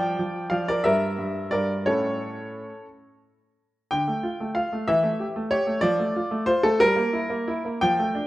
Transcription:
Already playing: F3 D5 G5
0.19 F3
0.50 F3 D5 F5
0.68 A#4 D5
0.84 G2 A#4 E5
1.18 G2
1.51 G2 A#4 D5
1.86 A2 A3 C#4 A4 C#5
3.91 D3 G5
4.08 A3
4.23 F4
4.40 A3
4.55 F4 F5
4.72 A3
4.87 E3 E5
5.03 A3
5.19 G4
5.36 A3
5.50 G4 C#5
5.67 A3
5.81 F3 D5
5.99 A3
6.16 F4
6.31 A3
6.46 F4 C5
6.63 A3 A4
6.80 G3 A#4
6.96 A#3
7.13 E4
7.30 A#3
7.48 E4
7.65 A#3
7.81 F3 G5
7.99 A3
8.15 D4

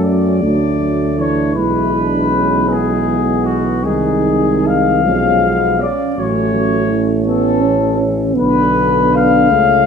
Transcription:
Already playing: F#2 F#3 A3 C#4
0.02 D5
0.43 D2 F#3 A3 D4
0.80 F#3
1.18 E3 C#5
1.55 B1 G#3 E4 B4
1.93 D4
2.31 C#4
2.68 B3 G#4
3.43 F#4
3.82 C2 D#3 G#3 D#4 G#4
4.65 F5
5.04 B1 F3 G#3 C#4
5.42 B3
5.78 C#4 D5
6.16 A1 F#3 A3 C#4 C#5
6.52 F#3
6.91 E3
7.26 B3 A4
7.62 C#4
7.97 C#4
8.35 B1 D3 B3 D4 B4
9.13 F5
9.51 C#2 C#3 A3 C#4

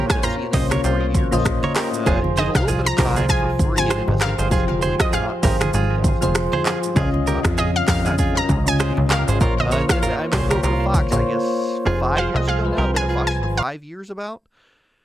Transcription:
Already playing: A#3 F4 C5 C#5 A#5
0.10 G#5, finger snap, kick, cross-stick, shaker
0.23 F4 C5 A#5, low conga, shaker
0.52 C2 A#3 C#4 F4 C5 D#5, kick, open hi-hat, low conga, shaker
0.71 A#4 C#5, finger snap, cross-stick, high conga, shaker
0.84 C2 F4 C5, shaker
1.15 kick, high conga, shaker
1.31 A#1 A#3 F4 C5 D#5, high conga, shaker
1.45 finger snap, kick, cross-stick, low conga, shaker
1.63 A#4 C#5, high conga
1.76 G4 A#4, finger snap, cross-stick, clap, open hi-hat, shaker
1.94 shaker
2.05 F1 F3 F4 G#4 C5, kick, low conga, shaker
2.24 high conga
2.37 G#4 C5 D#5, high conga, shaker
2.55 C2 F5, finger snap, kick, cross-stick, shaker
2.68 F4 G#4, low conga, shaker
2.86 A#5
2.97 C2 F3 F4 G4 G#4 A#4 C5, finger snap, kick, cross-stick, clap, open hi-hat, low conga, shaker
3.16 F4 G#4, high conga, shaker
3.29 F4 G#4 G#5, kick, shaker
3.59 G#1, kick, high conga, shaker
3.76 F3 F4 G4 C5 G#5, high conga, shaker
3.84 G#4
3.90 G#4 C5, finger snap, cross-stick, shaker
4.08 G#1, high conga
4.21 G4 A#4 F5, finger snap, cross-stick, clap, shaker
4.38 G1 G#4 C5, shaker
4.50 F1 F3 F4 G4 G#4 C5, kick, low conga, shaker
4.58 G#4
4.69 high conga
4.82 G#4 C5, high conga, shaker
5.00 D#5, finger snap, kick, cross-stick, shaker
5.13 F4 G#4 F5, low conga, shaker
5.42 G#1 F3 F4 G4 G#4 A#4 C5, kick, open hi-hat, low conga, shaker
5.61 F4 G#4, finger snap, cross-stick, high conga, shaker
5.73 G#1 F4 G#4, shaker
6.04 kick, high conga, shaker
6.21 F1 F3 F4 G#4 C5, high conga, shaker
6.35 finger snap, cross-stick, shaker
6.53 G#4 C5, high conga
6.65 F4 G#4, clap, shaker
6.83 shaker
6.95 C#2 C#3 C#4 F4 G#4 D#5, kick, low conga, shaker
7.14 high conga
7.27 G4 A#4, high conga, shaker
7.45 F2, finger snap, kick, cross-stick, shaker
7.58 F4 G#4 D#5, low conga, shaker
7.76 F5
7.87 F2 C#3 C#4 F4 G4 A#4 D#5 F5, finger snap, kick, cross-stick, clap, open hi-hat, low conga, shaker
8.05 F4 G#4, high conga, shaker
8.18 F4 G#4, kick, shaker
8.37 A#5
8.49 C#2, kick, high conga, shaker
8.66 C#3 C#4 F4 D#5 G#5, high conga, shaker
8.80 G#4 C5, finger snap, cross-stick, shaker
8.97 C#2, high conga
9.10 G4 A#4 F5, finger snap, cross-stick, clap, shaker
9.28 G#1 G#4 C5, shaker
9.40 A#1 A#3 F4 A#4 C5 C#5, kick, low conga, shaker
9.59 D#5, high conga
9.71 A#4 C#5, high conga, shaker
9.89 F5, finger snap, kick, cross-stick, shaker
10.02 F4 A#4, low conga, shaker
10.32 C2 A#3 F4 G#4 C5 C#5, finger snap, kick, cross-stick, clap, open hi-hat, low conga, shaker
10.51 G4 A#4, finger snap, cross-stick, high conga, shaker
10.63 C2 F4 A#4, shaker
10.94 kick, high conga, shaker
11.11 A#1 A#3 F4 C5 C#5, high conga, shaker
11.85 F1 F3 F4 G#4 C5
12.17 G#4 C5 F5
12.33 C2 F3 F4 G#4 C5 D#5
12.48 F4 G#4 F5
12.64 F3 F4 G#4 B4
12.73 C5
12.78 C2 G4 A#4
12.96 F4 G#4 G#5
13.09 F4 G#4
13.27 G#5
13.39 G#1
13.57 F5

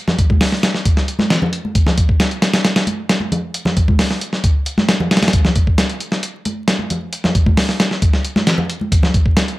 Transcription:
0.08 snare, low conga
0.19 kick, closed hi-hat
0.30 kick, high conga
0.41 snare, open hi-hat
0.52 snare
0.63 snare, closed hi-hat
0.74 snare
0.85 kick, closed hi-hat
0.97 snare
1.08 closed hi-hat
1.19 snare, high conga
1.30 snare, closed hi-hat
1.42 low conga
1.53 closed hi-hat
1.65 high conga
1.75 kick, closed hi-hat
1.86 snare, low conga
1.98 kick, closed hi-hat
2.09 kick
2.20 snare, closed hi-hat
2.31 closed hi-hat
2.42 snare, closed hi-hat
2.54 snare, closed hi-hat
2.65 snare, closed hi-hat
2.76 snare, closed hi-hat
2.87 closed hi-hat, high conga
3.09 snare, closed hi-hat
3.20 high conga
3.32 closed hi-hat, low conga
3.54 closed hi-hat
3.65 snare, low conga
3.77 kick, closed hi-hat
3.88 kick, high conga
3.99 snare, open hi-hat
4.11 snare
4.21 closed hi-hat
4.33 snare
4.44 kick, closed hi-hat
4.66 closed hi-hat
4.78 snare, high conga
4.89 snare, closed hi-hat
5.00 low conga
5.11 snare, closed hi-hat
5.17 snare, closed hi-hat
5.22 snare, closed hi-hat, high conga
5.28 snare, closed hi-hat
5.33 kick, closed hi-hat
5.45 snare, low conga
5.55 kick, closed hi-hat
5.67 kick
5.78 snare, closed hi-hat
5.90 closed hi-hat
6.00 closed hi-hat
6.12 snare
6.23 closed hi-hat
6.45 closed hi-hat, high conga
6.68 snare, closed hi-hat
6.79 high conga
6.90 closed hi-hat, low conga
7.13 closed hi-hat
7.24 snare, low conga
7.35 kick, closed hi-hat
7.46 kick, high conga
7.57 snare, open hi-hat
7.69 snare
7.80 snare, closed hi-hat
7.91 snare
8.02 kick, closed hi-hat
8.13 snare
8.25 closed hi-hat
8.36 snare, high conga
8.47 snare, closed hi-hat
8.58 low conga
8.70 closed hi-hat
8.81 high conga
8.92 kick, closed hi-hat
9.03 snare, low conga
9.14 kick, closed hi-hat
9.26 kick
9.37 snare, closed hi-hat
9.48 closed hi-hat

